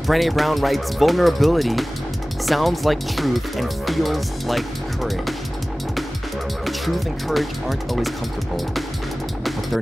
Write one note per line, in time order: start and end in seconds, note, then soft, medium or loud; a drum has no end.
0.00 0.55 F#1 loud
0.04 kick loud
0.04 closed hi-hat medium
0.22 closed hi-hat medium
0.22 tambourine medium
0.30 kick loud
0.30 closed hi-hat soft
0.39 snare loud
0.39 closed hi-hat loud
0.57 kick loud
0.57 closed hi-hat medium
0.57 tambourine medium
0.65 snare soft
0.74 1.08 C#2 loud
0.74 closed hi-hat loud
0.83 closed hi-hat soft
0.92 kick medium
0.92 closed hi-hat medium
0.92 tambourine medium
1.09 1.42 C#2 loud
1.09 snare loud
1.09 closed hi-hat medium
1.26 cross-stick soft
1.26 closed hi-hat medium
1.26 tambourine medium
1.35 tambourine soft
1.44 1.95 F#1 loud
1.44 kick loud
1.44 closed hi-hat loud
1.61 closed hi-hat medium
1.61 tambourine medium
1.70 closed hi-hat soft
1.79 snare loud
1.79 closed hi-hat loud
1.96 3.34 F#1 loud
1.96 closed hi-hat medium
1.96 tambourine medium
2.14 kick loud
2.14 closed hi-hat loud
2.22 cross-stick soft
2.22 closed hi-hat soft
2.31 kick loud
2.31 closed hi-hat medium
2.31 tambourine medium
2.40 cross-stick medium
2.48 snare loud
2.48 closed hi-hat medium
2.66 kick medium
2.66 closed hi-hat medium
2.66 tambourine medium
2.75 tambourine soft
2.83 kick loud
2.83 closed hi-hat loud
3.01 closed hi-hat medium
3.01 tambourine medium
3.10 kick loud
3.10 closed hi-hat soft
3.18 snare loud
3.18 closed hi-hat loud
3.36 kick loud
3.36 cross-stick medium
3.36 closed hi-hat medium
3.36 tambourine medium
3.44 snare soft
3.53 4.22 C#2 loud
3.53 closed hi-hat loud
3.62 closed hi-hat soft
3.71 kick medium
3.71 closed hi-hat medium
3.71 tambourine medium
3.88 snare loud
3.88 closed hi-hat medium
4.05 cross-stick soft
4.05 closed hi-hat medium
4.05 tambourine medium
4.14 closed hi-hat soft
4.14 tambourine soft
4.23 4.74 F#1 loud
4.23 kick loud
4.23 closed hi-hat loud
4.23 crash medium
4.40 closed hi-hat medium
4.40 tambourine medium
4.49 closed hi-hat soft
4.58 snare loud
4.58 closed hi-hat loud
4.75 6.13 F#1 loud
4.75 closed hi-hat medium
4.75 tambourine medium
4.93 kick loud
4.93 closed hi-hat loud
5.01 cross-stick soft
5.01 closed hi-hat soft
5.10 kick loud
5.10 closed hi-hat medium
5.10 tambourine medium
5.19 cross-stick medium
5.28 snare loud
5.28 closed hi-hat loud
5.45 kick medium
5.45 closed hi-hat medium
5.45 tambourine medium
5.54 tambourine soft
5.62 kick loud
5.62 closed hi-hat medium
5.80 closed hi-hat medium
5.80 tambourine medium
5.89 kick loud
5.89 closed hi-hat soft
5.97 snare loud
5.97 closed hi-hat loud
6.15 kick loud
6.15 closed hi-hat medium
6.15 tambourine medium
6.24 snare soft
6.32 6.66 C#2 loud
6.32 closed hi-hat medium
6.41 closed hi-hat soft
6.50 kick medium
6.50 closed hi-hat medium
6.50 tambourine medium
6.67 7.01 C#2 loud
6.67 snare loud
6.67 closed hi-hat medium
6.85 cross-stick medium
6.85 closed hi-hat medium
6.85 tambourine medium
6.93 tambourine soft
7.02 7.53 F#1 loud
7.02 kick loud
7.02 closed hi-hat medium
7.19 closed hi-hat medium
7.19 tambourine medium
7.28 closed hi-hat soft
7.37 snare loud
7.37 closed hi-hat medium
7.54 8.92 F#1 loud
7.54 closed hi-hat medium
7.54 tambourine medium
7.72 kick loud
7.72 closed hi-hat medium
7.80 cross-stick soft
7.80 closed hi-hat soft
7.89 kick loud
7.89 closed hi-hat medium
7.89 tambourine medium
7.98 cross-stick medium
8.07 snare loud
8.07 closed hi-hat medium
8.24 kick medium
8.24 closed hi-hat medium
8.24 tambourine medium
8.33 tambourine soft
8.42 kick loud
8.42 closed hi-hat medium
8.59 closed hi-hat medium
8.59 tambourine medium
8.68 kick loud
8.68 closed hi-hat soft
8.76 snare loud
8.76 closed hi-hat medium
8.94 9.45 F#1 loud
8.94 kick loud
8.94 closed hi-hat medium
8.94 tambourine medium
9.03 snare soft
9.11 closed hi-hat medium
9.20 closed hi-hat soft
9.29 kick medium
9.29 closed hi-hat medium
9.29 tambourine medium
9.46 9.76 F#1 loud
9.46 snare loud
9.46 closed hi-hat medium
9.55 tambourine soft
9.64 cross-stick soft
9.64 closed hi-hat medium
9.64 tambourine medium
9.72 tambourine soft